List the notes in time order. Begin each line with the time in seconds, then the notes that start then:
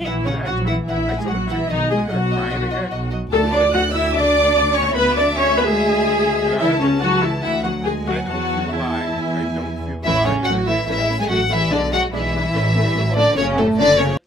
0.04 A#1 E3 E4 E5 F#5
0.25 C#3 C#4 C#5 F#5
0.46 A#1 F#3 F#4 F#5
0.67 E3 E4 E5 F#5
0.88 A#1 E3 E4 E5 F#5
1.08 F#5
1.18 G#3 G#4 G#5
1.28 A#1 F#3 F#4 F#5
1.50 E3 E4 E5 F#5
1.69 B1 D#3 D#4 D#5
1.91 G#3 G#4 D#5 G#5
2.10 B1 F#3 F#4 D#5 F#5
2.31 D#5
2.50 B1 D#5
2.71 D#5
2.91 B1 D#5
3.11 D#5
3.32 D2 A3 A4 D5 A5
3.51 D4 D5 D6
3.72 F#4 D5 F#5 F#6
3.93 E4 E5 E6
4.14 D4 D5 D6
4.74 C#4 C#5 C#6
4.94 D2 B3 B4 E5 B5
5.14 D4 D5 D6
5.36 C#4 C#5 C#6
5.56 B3 B4 B5
5.66 G#3 G#4 G#5
6.59 C#2 E3 E4 E5 A5
6.80 C#3 C#4 C#5
6.99 F#3 F#4 F#5
7.21 E3 E4 E5
7.42 D2 E3 E4 E5 F#5
7.63 F#3 F#4 F#5
7.84 G#3 G#4 G#5
8.06 F#3 F#4 F#5
8.28 E2 F#3 F#4 F#5 A5
8.73 E3 E4 E5 A5
9.17 E2 G#5
10.04 A1 E3 A3 C#4 E4 E5
10.26 C#3 A3 C#4 C#5
10.45 A1 F#3 A3 C#4 F#4 F#5
10.66 E3 A3 C#4 E4 E5
10.87 A1 E3 A3 C#4 E4 E5
11.09 A3 C#4
11.19 G#3 G#4 G#5
11.28 A1 F#3 A3 C#4 F#4 F#5
11.50 E3 A3 C#4 E4 E5
11.71 B1 D3 G#3 D4 D5
11.92 F#3 G#3 D4 F#4 F#5
12.12 B1 E3 G#3 D4 E4 E5
12.33 G#3 D4
12.53 A1 A3 C#4
12.75 A3 C#4
12.95 A1 A3 C#4
13.15 D3 A3 C#4 D4 D5
13.36 F#1 C#3 A3 C#4 C#5
13.56 A2 A3 C#4 A4
13.77 F#1 D3 A3 C#4 D4 D5
13.98 C#3 A3 C#4 C#5